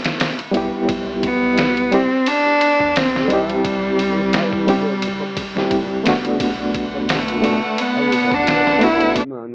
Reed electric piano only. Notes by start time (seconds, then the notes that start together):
0.51 G3 B3 E4
0.57 G4
1.91 G3 C4 E4 G4
3.28 G3 C4 E4
3.33 G4
4.67 G3 C4 E4 G4
5.55 G3 C4 E4 G4
6.03 A3 B3 D4
6.09 F#4
7.42 A3 B3 D4 F#4
8.79 A3 B3 D4
8.84 F#4